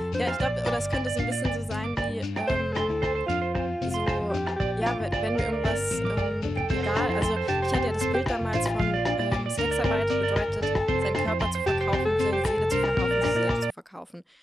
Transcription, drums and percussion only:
0.12 closed hi-hat soft
0.12 shekere medium
0.27 cross-stick medium
0.27 low agogo medium
0.27 shekere soft
0.38 kick medium
0.38 shekere medium
0.64 cross-stick medium
0.64 closed hi-hat soft
0.64 low agogo medium
0.64 shekere medium
0.78 shekere soft
0.90 kick medium
0.90 cross-stick medium
0.90 low agogo medium
0.90 shekere medium
1.17 kick medium
1.17 closed hi-hat soft
1.17 shekere medium
1.30 shekere soft
1.44 kick medium
1.44 cross-stick medium
1.44 low agogo medium
1.44 shekere medium
1.70 closed hi-hat soft
1.70 shekere medium
1.83 shekere soft
1.96 kick medium
1.96 cross-stick medium
1.96 low agogo medium
1.96 shekere medium
2.22 closed hi-hat soft
2.22 shekere medium
2.36 cross-stick medium
2.36 low agogo medium
2.36 shekere soft
2.49 kick medium
2.49 shekere medium
2.75 cross-stick medium
2.75 closed hi-hat soft
2.75 low agogo medium
2.75 shekere medium
2.89 shekere soft
3.03 kick medium
3.03 cross-stick medium
3.03 low agogo medium
3.03 shekere medium
3.29 closed hi-hat soft
3.29 shekere medium
3.43 shekere soft
3.55 kick medium
3.55 cross-stick medium
3.55 low agogo medium
3.55 shekere medium
3.82 closed hi-hat soft
3.82 shekere medium
3.95 shekere soft
4.06 kick medium
4.06 cross-stick medium
4.06 low agogo medium
4.06 shekere medium
4.34 closed hi-hat soft
4.34 shekere medium
4.46 cross-stick medium
4.46 low agogo medium
4.46 shekere soft
4.60 kick medium
4.60 shekere medium
4.85 cross-stick medium
4.85 closed hi-hat soft
4.85 low agogo medium
5.12 kick medium
5.12 cross-stick medium
5.12 low agogo medium
5.12 shekere medium
5.38 kick medium
5.38 closed hi-hat soft
5.38 shekere medium
5.52 shekere soft
5.64 kick medium
5.64 snare soft
5.64 low agogo medium
5.64 shekere medium
5.91 high tom soft
5.91 shekere medium
6.04 high tom soft
6.04 shekere soft
6.17 kick medium
6.17 mid tom medium
6.17 low agogo medium
6.17 shekere medium
6.42 floor tom medium
6.42 shekere medium
6.56 floor tom medium
6.56 low agogo medium
6.56 shekere soft
6.69 kick medium
6.69 crash medium
6.69 shekere medium
6.95 cross-stick medium
6.95 closed hi-hat soft
6.95 low agogo medium
6.95 shekere medium
7.10 shekere soft
7.21 kick medium
7.21 cross-stick medium
7.21 low agogo medium
7.21 shekere medium
7.48 closed hi-hat soft
7.48 shekere medium
7.62 shekere soft
7.73 kick medium
7.73 cross-stick medium
7.73 low agogo medium
7.73 shekere medium
8.00 closed hi-hat soft
8.00 shekere medium
8.16 shekere soft
8.26 kick medium
8.26 cross-stick medium
8.26 low agogo medium
8.26 shekere medium
8.53 closed hi-hat soft
8.53 shekere medium
8.66 cross-stick medium
8.66 low agogo medium
8.66 shekere soft
8.79 kick medium
8.79 shekere medium
9.05 cross-stick medium
9.05 closed hi-hat medium
9.05 low agogo medium
9.20 shekere soft
9.32 kick medium
9.32 cross-stick medium
9.32 low agogo medium
9.32 shekere medium
9.58 closed hi-hat medium
9.58 shekere loud
9.73 shekere soft
9.84 kick medium
9.84 cross-stick medium
9.84 low agogo medium
9.84 shekere medium
10.10 closed hi-hat medium
10.10 shekere medium
10.24 shekere soft
10.36 kick medium
10.36 cross-stick medium
10.36 low agogo medium
10.36 shekere medium
10.63 closed hi-hat soft
10.63 shekere medium
10.75 kick medium
10.75 cross-stick medium
10.75 low agogo medium
10.75 shekere soft
10.88 kick loud
10.88 shekere medium
11.15 cross-stick medium
11.15 closed hi-hat soft
11.15 low agogo medium
11.15 shekere medium
11.27 shekere soft
11.40 kick medium
11.40 cross-stick medium
11.40 low agogo medium
11.40 shekere medium
11.67 closed hi-hat soft
11.67 shekere loud
11.80 shekere soft
11.92 kick medium
11.92 cross-stick medium
11.92 low agogo medium
11.92 shekere medium
12.19 closed hi-hat medium
12.19 shekere medium
12.32 shekere soft
12.44 kick medium
12.44 cross-stick medium
12.44 low agogo medium
12.44 shekere medium
12.71 closed hi-hat soft
12.71 shekere loud
12.83 cross-stick medium
12.83 low agogo medium
12.83 shekere soft
12.97 kick medium
12.97 shekere medium
13.21 cross-stick medium
13.21 closed hi-hat medium
13.21 low agogo medium
13.21 shekere medium
13.38 shekere soft
13.47 kick medium
13.47 cross-stick medium
13.47 low agogo medium
13.47 shekere medium

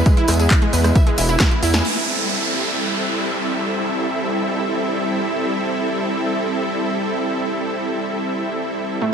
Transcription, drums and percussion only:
0.06 kick loud
0.06 closed hi-hat medium
0.06 tambourine soft
0.17 closed hi-hat medium
0.28 cross-stick medium
0.28 open hi-hat loud
0.28 tambourine medium
0.34 closed hi-hat medium
0.39 closed hi-hat medium
0.39 tambourine medium
0.50 kick loud
0.50 clap loud
0.50 closed hi-hat medium
0.50 tambourine soft
0.62 closed hi-hat medium
0.73 open hi-hat loud
0.73 tambourine medium
0.84 cross-stick medium
0.84 closed hi-hat medium
0.84 tambourine medium
0.95 kick loud
0.95 closed hi-hat medium
0.95 tambourine soft
1.07 closed hi-hat medium
1.18 open hi-hat loud
1.18 tambourine loud
1.29 closed hi-hat medium
1.29 tambourine soft
1.40 kick loud
1.40 snare loud
1.40 clap loud
1.40 closed hi-hat medium
1.40 tambourine soft
1.51 closed hi-hat medium
1.63 open hi-hat loud
1.63 tambourine medium
1.74 snare medium
1.74 closed hi-hat medium
1.74 tambourine medium
1.85 crash medium

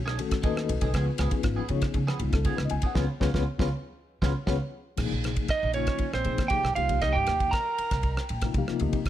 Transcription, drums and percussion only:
0.08 cross-stick medium
0.19 ride medium
0.31 kick medium
0.31 cross-stick medium
0.31 ride medium
0.43 kick loud
0.43 ride medium
0.57 cross-stick medium
0.69 ride medium
0.81 kick medium
0.81 ride medium
0.94 kick medium
0.94 cross-stick medium
0.94 ride medium
1.18 cross-stick medium
1.18 ride medium
1.31 kick medium
1.31 ride medium
1.43 kick loud
1.43 cross-stick medium
1.43 ride medium
1.69 ride medium
1.82 kick medium
1.82 cross-stick medium
1.82 ride medium
1.94 kick medium
1.94 ride medium
2.08 cross-stick medium
2.20 ride medium
2.33 kick medium
2.33 cross-stick medium
2.33 ride medium
2.45 kick loud
2.45 ride medium
2.58 cross-stick medium
2.70 ride medium
2.82 kick medium
2.82 ride medium
2.95 kick loud
2.95 snare loud
3.21 kick medium
3.21 snare medium
3.34 kick medium
3.34 snare medium
3.59 kick medium
3.59 snare medium
4.22 kick medium
4.22 snare medium
4.47 kick medium
4.47 snare loud
4.97 kick medium
4.97 cross-stick medium
4.97 crash medium
5.24 cross-stick medium
5.24 ride medium
5.36 kick medium
5.36 ride medium
5.48 kick loud
5.48 cross-stick medium
5.48 ride medium
5.73 ride medium
5.87 kick medium
5.87 cross-stick medium
5.87 ride medium
5.98 kick medium
5.98 ride medium
6.14 cross-stick medium
6.25 ride soft
6.38 kick medium
6.38 cross-stick medium
6.38 ride medium
6.50 kick loud
6.50 ride medium
6.65 cross-stick medium
6.76 ride medium
6.89 kick medium
6.89 ride medium
7.02 kick medium
7.02 cross-stick medium
7.02 ride medium
7.27 cross-stick medium
7.27 ride medium
7.40 kick medium
7.40 ride medium
7.53 kick loud
7.53 cross-stick medium
7.53 ride medium
7.78 ride medium
7.91 kick medium
7.91 cross-stick medium
7.91 ride medium
8.03 kick medium
8.03 ride medium
8.17 cross-stick medium
8.29 ride medium
8.41 kick medium
8.41 cross-stick medium
8.41 ride medium
8.54 kick loud
8.54 ride medium
8.68 cross-stick medium
8.80 ride medium
8.93 kick medium
8.93 ride medium
9.05 kick medium
9.05 ride medium

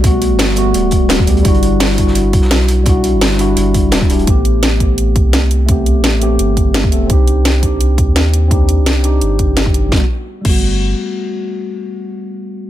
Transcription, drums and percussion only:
0.04 kick loud
0.04 closed hi-hat medium
0.22 closed hi-hat medium
0.39 snare loud
0.39 closed hi-hat medium
0.49 snare medium
0.56 closed hi-hat medium
0.74 closed hi-hat medium
0.91 kick medium
0.91 closed hi-hat medium
1.09 snare loud
1.09 closed hi-hat medium
1.19 kick loud
1.19 snare soft
1.27 closed hi-hat medium
1.37 closed hi-hat soft
1.45 kick loud
1.45 closed hi-hat medium
1.54 closed hi-hat soft
1.63 closed hi-hat medium
1.80 snare loud
1.80 closed hi-hat medium
1.80 open hi-hat medium
1.90 snare soft
1.98 kick medium
1.98 closed hi-hat medium
2.07 snare soft
2.15 closed hi-hat medium
2.33 kick loud
2.33 closed hi-hat medium
2.42 snare soft
2.51 snare loud
2.51 closed hi-hat medium
2.60 snare soft
2.68 closed hi-hat medium
2.86 kick loud
2.86 closed hi-hat medium
3.04 closed hi-hat medium
3.21 snare loud
3.21 closed hi-hat medium
3.31 snare medium
3.39 closed hi-hat medium
3.57 closed hi-hat medium
3.74 kick medium
3.74 closed hi-hat medium
3.92 snare loud
3.92 closed hi-hat medium
4.01 kick loud
4.01 snare soft
4.10 closed hi-hat medium
4.19 closed hi-hat soft
4.27 kick loud
4.27 closed hi-hat medium
4.45 closed hi-hat medium
4.63 snare loud
4.63 closed hi-hat medium
4.80 kick medium
4.80 closed hi-hat medium
4.98 closed hi-hat medium
5.16 kick loud
5.16 closed hi-hat medium
5.33 snare loud
5.33 closed hi-hat medium
5.51 closed hi-hat medium
5.69 kick loud
5.69 closed hi-hat medium
5.86 closed hi-hat medium
6.04 snare loud
6.04 closed hi-hat medium
6.22 closed hi-hat medium
6.39 closed hi-hat medium
6.57 kick medium
6.57 closed hi-hat medium
6.74 snare loud
6.74 closed hi-hat medium
6.84 kick loud
6.92 closed hi-hat medium
7.10 kick loud
7.10 closed hi-hat medium
7.27 closed hi-hat medium
7.45 snare loud
7.45 closed hi-hat medium
7.63 kick medium
7.63 closed hi-hat medium
7.81 closed hi-hat loud
7.98 kick medium
7.98 closed hi-hat medium
8.16 snare loud
8.16 closed hi-hat medium
8.34 closed hi-hat medium
8.51 kick loud
8.51 closed hi-hat medium
8.69 closed hi-hat medium
8.86 snare loud
8.86 closed hi-hat medium
9.04 closed hi-hat medium
9.21 closed hi-hat medium
9.39 kick medium
9.39 closed hi-hat medium
9.57 snare loud
9.57 closed hi-hat medium
9.66 kick medium
9.74 closed hi-hat medium
9.92 kick loud
9.92 snare medium
10.45 kick loud
10.45 crash medium

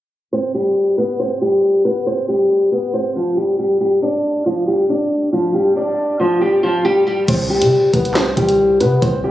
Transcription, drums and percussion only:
7.28 kick loud
7.28 closed hi-hat medium
7.28 crash loud
7.62 closed hi-hat medium
7.94 kick medium
7.94 closed hi-hat medium
8.05 closed hi-hat medium
8.15 snare loud
8.15 clap medium
8.37 kick medium
8.37 closed hi-hat medium
8.49 closed hi-hat medium
8.80 closed hi-hat medium
9.02 kick loud
9.02 closed hi-hat medium

